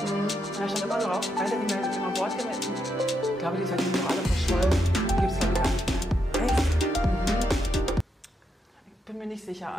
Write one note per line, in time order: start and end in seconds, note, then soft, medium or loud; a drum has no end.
0.00 0.51 D#3 medium
0.00 0.53 D#3 medium
0.00 3.15 G3 medium
0.00 0.51 D4 medium
0.00 0.51 F4 medium
0.00 0.49 G4 medium
0.00 0.51 A#4 medium
0.00 1.29 D5 medium
0.00 0.53 F5 medium
0.07 shekere soft
0.30 open hi-hat medium
0.30 shekere medium
0.44 shekere soft
0.53 2.37 G3 medium
0.53 2.39 B3 medium
0.53 4.21 D4 medium
0.53 2.37 G4 medium
0.53 2.37 A4 medium
0.53 2.37 B4 medium
0.53 shekere soft
0.76 open hi-hat loud
0.76 shekere medium
0.90 1.01 E5 medium
0.90 shekere soft
1.00 shekere soft
1.14 shekere soft
1.23 open hi-hat medium
1.23 shekere medium
1.37 3.14 A4 medium
1.37 3.14 G5 medium
1.37 1.43 A5 medium
1.37 shekere soft
1.46 1.55 A5 medium
1.46 shekere soft
1.69 open hi-hat loud
1.69 shekere medium
1.83 2.16 G5 medium
1.83 shekere soft
1.92 shekere soft
2.16 open hi-hat medium
2.16 shekere medium
2.30 shekere soft
2.39 4.23 C3 medium
2.39 3.32 C4 medium
2.39 4.23 E4 medium
2.39 4.23 G4 medium
2.39 4.23 B4 medium
2.39 shekere soft
2.53 3.32 B4 medium
2.53 shekere soft
2.60 3.32 E4 medium
2.60 open hi-hat loud
2.60 shekere medium
2.76 shekere soft
2.85 3.32 D5 medium
2.85 shekere soft
3.00 3.20 C5 medium
3.00 shekere soft
3.09 open hi-hat medium
3.09 shekere medium
3.23 3.32 A4 medium
3.23 shekere soft
3.32 swell medium
3.78 snare medium
3.94 snare medium
4.09 snare medium
4.25 4.64 F1 loud
4.25 6.74 F3 medium
4.25 5.86 C4 medium
4.25 5.86 G4 medium
4.25 5.86 A4 medium
4.25 5.86 E5 medium
4.25 kick loud
4.25 crash loud
4.25 sub drop medium
4.45 4.93 A3 medium
4.45 4.93 E4 medium
4.45 4.93 F4 medium
4.45 4.93 G4 loud
4.45 6.74 A5 medium
4.45 open hi-hat loud
4.62 4.92 F2 medium
4.62 4.73 D5 loud
4.62 closed hi-hat medium
4.72 kick loud
4.72 snare loud
4.86 closed hi-hat soft
4.95 5.03 A3 medium
4.95 5.03 E4 medium
4.95 5.03 F4 medium
4.95 5.03 G4 medium
4.95 snare medium
4.95 open hi-hat loud
4.99 5.88 E5 medium
5.09 5.39 F1 loud
5.09 5.15 G5 medium
5.09 closed hi-hat medium
5.18 5.27 G5 medium
5.18 kick loud
5.41 5.80 F1 loud
5.41 5.55 A3 medium
5.41 5.55 E4 medium
5.41 5.55 F4 medium
5.41 5.55 G4 medium
5.41 snare medium
5.41 open hi-hat loud
5.55 5.67 A5 medium
5.55 closed hi-hat medium
5.55 high bongo medium
5.64 kick loud
5.64 snare loud
5.79 6.08 D#1 medium
5.79 closed hi-hat medium
5.88 7.97 D#3 medium
5.88 7.95 F4 medium
5.88 7.95 G4 medium
5.88 7.95 A#4 loud
5.88 8.00 D5 medium
5.88 kick medium
5.88 snare medium
5.88 open hi-hat loud
6.02 closed hi-hat medium
6.11 6.50 D#1 loud
6.11 kick loud
6.31 6.79 D4 medium
6.31 6.79 D#4 medium
6.31 6.79 F4 medium
6.31 6.79 G4 medium
6.31 8.00 D5 medium
6.31 open hi-hat loud
6.31 high bongo medium
6.48 6.78 D#2 medium
6.48 7.97 F5 medium
6.48 6.59 G5 medium
6.48 snare soft
6.48 closed hi-hat medium
6.57 kick loud
6.57 snare loud
6.72 closed hi-hat soft
6.81 6.89 D4 medium
6.81 6.89 D#4 medium
6.81 6.89 F4 medium
6.81 6.89 G4 loud
6.81 open hi-hat medium
6.95 7.25 D#1 loud
6.95 7.42 F5 medium
6.95 closed hi-hat medium
7.04 kick loud
7.27 7.61 D#1 loud
7.27 snare medium
7.27 open hi-hat loud
7.41 closed hi-hat medium
7.50 kick loud
7.50 snare loud
7.65 7.94 D#1 medium
7.65 closed hi-hat medium
7.74 7.82 D4 medium
7.74 7.82 D#4 medium
7.74 7.82 F4 medium
7.74 7.82 G4 medium
7.74 kick medium
7.74 open hi-hat medium
7.88 closed hi-hat medium
7.88 high bongo medium
7.97 8.00 G1 loud
7.97 8.00 B3 medium
7.97 8.00 D4 medium
7.97 8.00 A4 medium
7.97 8.00 B4 medium
7.97 kick loud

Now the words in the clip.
Mhm. Und da stand immer drauf, ich weiß jetzt nicht mehr genau wortgemäß, ich glaube, die Zeugnisse sind doch alle verschollen. Die gibt es, glaube ich, gar nicht mehr. Echt? Bin mir nicht sicher.